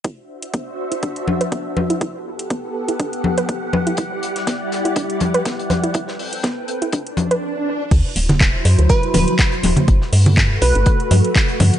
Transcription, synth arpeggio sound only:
X:1
M:4/4
L:1/16
Q:"Swing 16ths" 1/4=122
K:Dmix
V:1 name="Synth arpeggio sound"
E z3 B, z2 E D z2 B B, z B E | E z3 B, z2 E D z2 B B, z B E | E z3 B, z2 E D z2 B B, z B E | E z3 B, z2 E D z2 B z4 |
z16 | z16 |]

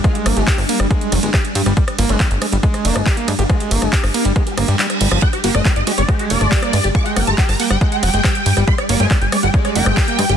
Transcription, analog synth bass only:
X:1
M:4/4
L:1/16
Q:1/4=139
K:Gphr
V:1 name="Analog synth bass" clef=bass
z2 G,,, G,,, z G,,, z G,,, z2 F,,, G,,, z2 G,, G,,, | z2 G,,, G,,, z G,,, z G,,, z2 F,,, G,,, z2 G,, G,,, | z2 G,,, G,,, z G,,, z G,,, z2 G,,, G,, z2 G,,, G,,, | z2 G,,, G,,, z G,,, z G,,, z2 F,,, G,,, z2 G,, G,,, |
z2 G,,, G,,, z G,,, z G,,, z2 F,,, G,,, z2 G,, G,,, | z2 G,,, G,,, z G,,, z G,,, z2 F,,, G,,, z2 G,, G,,, |]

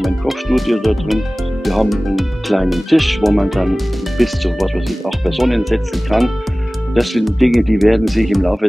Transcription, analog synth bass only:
X:1
M:4/4
L:1/16
Q:1/4=112
K:Am
V:1 name="Analog synth bass" clef=bass
F,,,2 z F,,,2 z F,,,2 F,,,2 F,,,2 F,,,2 F,,,2 | E,,,2 z E,,,2 z E,,,2 A,,,2 A,,,2 A,,,2 G,,,2 | A,,,2 A,,,3 z A,,,2 A,,,2 A,,,2 A,,,2 G,,,2 | A,,,2 A,,,3 z A,,,2 A,,,2 A,,,2 A,,,2 G,,,2 |]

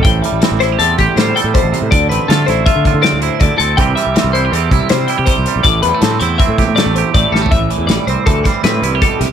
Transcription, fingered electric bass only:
X:1
M:5/4
L:1/16
Q:1/4=160
K:Am
V:1 name="Fingered electric bass" clef=bass
A,,,2 z A,,, z A,,,3 E,,2 A,,, z A,,2 z A,, z A,,, z A,, | D,,2 A,,, z D,2 A,,,2 z D,2 D,2 D,,2 z D,, z D,,2 | C,,2 z C,, z C,,3 E,,2 C,, z C,2 z C, z C,, z B,,, | A,,,2 E,, z A,,2 E,,2 z A,,2 A,,2 A,,,2 z A,,, z A,,,2 |
A,,, A,,, z E,, A,,, z C,, z D,,2 z2 A,,2 C,,2 z2 C,, z |]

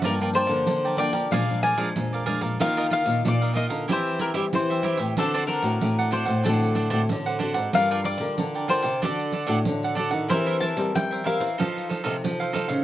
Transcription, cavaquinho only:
X:1
M:4/4
L:1/16
Q:1/4=93
K:Gm
V:1 name="Cavaquinho"
[FBdg] [FBdg] [FBdg]3 [Bdg] [FBdg] [Bdg] [_ABdf]2 [ABdf] [ABdf] z [Bdf] [ABdf] [Bdf] | [FBef] [FBef] [FBef]3 [Bef] [FBef] [Bef] [=EGc=e]2 [EGce] [EGce] z [Gce] [EGce] [Gce] | [Dcd^f] [Dcdf] [Dcdf]3 [cdf] [Dcdf] [cdf] [Dcdf]2 [Dcdf] [Dcdf] z [cdf] [Dcdf] [cdf] | [FBdg] [FBdg] [FBdg]3 [Bdg] [FBdg] [Bdg] [DAd^f]2 [DAdf] [DAdf] z [Adf] [DAdf] [Adf] |
[=EBc=e] [EBce] [EBce]3 [Bce] [EBce] [Bce] [_EAcf]2 [EAcf] [EAcf] z [Acf] [EAcf] [Acf] |]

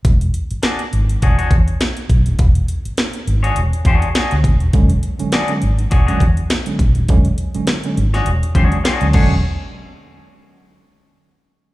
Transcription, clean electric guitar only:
X:1
M:4/4
L:1/16
Q:"Swing 16ths" 1/4=102
K:Emix
V:1 name="Clean electric guitar"
z4 [DFGd] z3 [DFGc] [DFGc] z6 | z6 z [DFGc] z2 [DFGc] z [DFGc] z3 | z4 [DFGd] z3 [DFGc] [DFGc] z6 | z6 z [DFGc] z2 [DFGc] z [DFGc] z [DFGc] z |
z16 |]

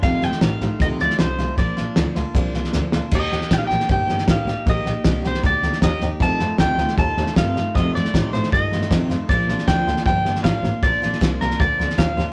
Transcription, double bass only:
X:1
M:4/4
L:1/8
Q:1/4=156
K:Bb
V:1 name="Double bass" clef=bass
F,,, F,,, A,,, A,,, D,, D,, C,, C,, | B,,, B,,, D,, D,, C,, C,, D,, D,, | E,, E,, B,,, B,,, G,,, G,,, A,,, A,,, | B,,, B,,, C,, C,, D,, D,, E,, E,, |
F,, F,, D,, D,, E,, E,, G,, G,, | F,, F,, A,, A,, G,, G,, F,, F,, | B,,, B,,, D,, D,, G,,, G,,, A,,, A,,, | B,,, B,,, C,, C,, D,, D,, E,, E,, |]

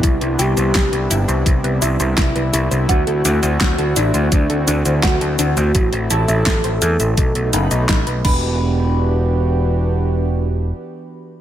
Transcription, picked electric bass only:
X:1
M:4/4
L:1/16
Q:1/4=84
K:Em
V:1 name="Picked electric bass" clef=bass
z C,, C,, C,, C,, C,, G,,, C,, C,, C,, C,, C,, C,, C,, C,, C,, | D,, D,, D,, D,, D,, D,, A,,, D,, D,, D,, D,, D,, z D,, D,, D,, | z A,,, A,,, A,,, z A,,, E,, A,,, B,,, B,,, F,,, B,,, z B,,, E,,,2- | E,,,12 z4 |]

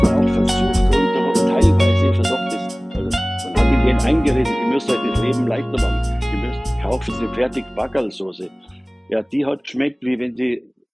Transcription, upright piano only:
X:1
M:4/4
L:1/16
Q:"Swing 16ths" 1/4=68
K:Gblyd
V:1 name="Upright piano"
[G,B,D]6 [G,B,D]8- [G,B,D]2 | [A,B,DF]6 [A,B,DF]8- [A,B,DF]2 | [G,B,DF]6 [G,B,D]4- [G,B,D] [G,B,DA] [G,B,DA]4 |]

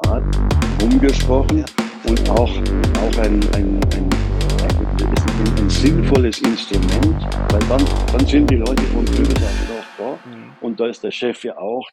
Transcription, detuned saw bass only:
X:1
M:4/4
L:1/16
Q:"Swing 16ths" 1/4=103
K:Gm
V:1 name="Detuned saw bass" clef=bass
G,,,3 D,, F,,,6 z4 G,,,2- | G,,, G,,,3 F,,,6 F,,,2 G,,, G,,,3 | G,,,3 D,, F,,,6 z4 G,,,2- | G,,, G,,,3 F,,,2 G,,, B,,,3 F,,,4 B,,,2 |
G,,,2 z12 z2 |]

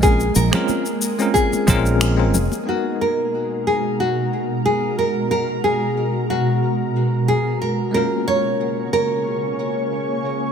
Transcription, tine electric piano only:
X:1
M:4/4
L:1/16
Q:"Swing 16ths" 1/4=91
K:G#dor
V:1 name="Tine electric piano"
[G,^B,CEA] z2 [G,B,CEA]2 z2 [G,B,CEA]3 [G,B,CEA]3 [G,B,CEA] z2 | [G,B,DFA]16- | [G,B,DFA]16 | [G,A,CEA]16 |]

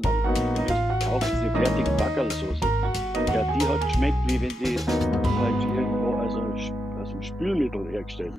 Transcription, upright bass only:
X:1
M:4/4
L:1/8
Q:"Swing" 1/4=177
K:G#m
V:1 name="Upright bass" clef=bass
G,,,2 A,,,2 =A,,,4 | A,,,3 C,, D,,3 D,, | G,,,2 =G,,,2 D,,4 | B,,,3 z D,,3 G,,,- |
G,,,8- | G,,,8 |]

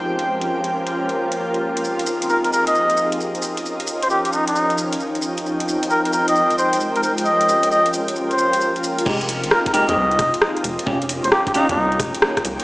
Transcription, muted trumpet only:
X:1
M:4/4
L:1/16
Q:"Swing 16ths" 1/4=133
K:Fm
V:1 name="Muted trumpet"
z16 | z4 B B B e4 z4 z | z3 c G G E E3 z6 | z4 B B B e3 c2 z B B z |
e4 e2 z3 c4 z3 | z4 B B B e4 z4 z | z3 c G G E E3 z6 |]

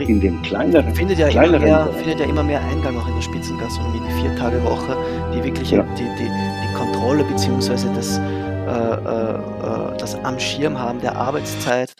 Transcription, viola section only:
X:1
M:4/4
L:1/8
Q:1/4=82
K:E
V:1 name="Viola section"
[B,E]8 | [B,E]8 | [=G,=D]8 | [F,^B,]6- [F,B,] z |]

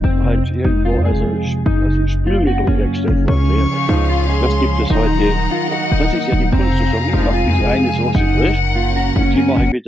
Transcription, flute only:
X:1
M:4/4
L:1/8
Q:1/4=148
K:Fphr
V:1 name="Flute"
z8 | z8 | d'4 c'4 | b4 g4 |
b4 a4 | g4 b g a g |]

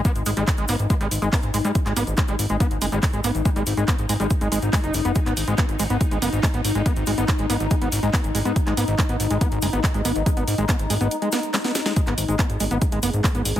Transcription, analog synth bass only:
X:1
M:4/4
L:1/16
Q:1/4=141
K:G#m
V:1 name="Analog synth bass" clef=bass
z G,,, G,,, G,,, z G,,, G,,, G,,, z G,,, G,,, G,,, z G,,, G,,, G,, | z G,,, G,,, G,,, z G,,, G,,, G,,, z G,,, F,,, G,,, z G,,, G,,, G,,, | z G,,, G,,, G,,, z G,,, G,,, G,,, z G,,, G,,, G,,, z F,,, F,,, F,,, | z G,,, G,,, G,,, z G,,, G,,, G,,, z G,,, F,,, G,,, z G,,, G,,, G,,, |
z G,,, G,,, G,,, z G,,, G,,, G,,, z G,,, G,,, G,,, z G,,, G,,, G,, | z G,,, G,,, G,,, z G,,, G,,, G,,, z G,,, F,,, G,,, z G,,, G,,, G,,, | z G,,, G,,, G,,, z G,,, G,,, G,,, z8 | z G,,, G,,, G,,, z G,,, G,,, G,,, z G,,, F,,, G,,, z G,,, G,,, G,,, |]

